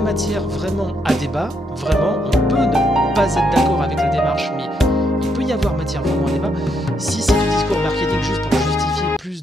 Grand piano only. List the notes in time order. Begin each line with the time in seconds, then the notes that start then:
Already playing: D#3 G3 G#3
1.85 D#5
1.92 D#3 G3 G#3 D5
2.33 D3 G#3 C4
2.55 F5
2.75 G5
2.96 A#5
3.17 A#5
3.36 G#5
3.55 F3 G3 C#4 G5
3.97 F5
4.18 D#5
4.80 D#3 G#3 C4
6.04 F3 G3 C#4
7.28 G#2 C4 D#4 G#4
8.51 C4 D#4 G4
8.59 G#4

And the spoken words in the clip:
matière vraiment à débat, vraiment, on ne peut ne pas être d'accord avec la démarche, mais il peut y avoir matière vraiment à débat. Si c'est du discours marketing juste pour justifier plus